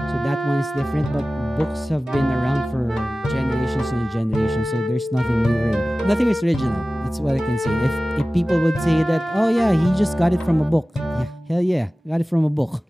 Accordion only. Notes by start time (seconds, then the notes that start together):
Already playing: F4
0.80 G4
1.04 D4
1.10 D#4
1.19 D4
2.07 G4
2.12 F4
2.89 A4
2.96 G4
3.24 A#4
3.50 A4
3.78 G4
4.35 A4
5.17 A#4
5.46 D5
5.73 C5
6.02 A#4
6.58 G4
7.39 A4
7.66 A#4
8.48 C5
8.75 F4
9.56 G4
9.83 D4
10.35 D#4
10.43 D4
10.50 C4
10.59 D4
10.97 D4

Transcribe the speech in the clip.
So that one is different. But books have been around for generations and generations. So there's nothing new already. Nothing is original. That's what I can say. If if people would say that, oh yeah, he just got it from a book. Yeah, hell yeah, got it from a book.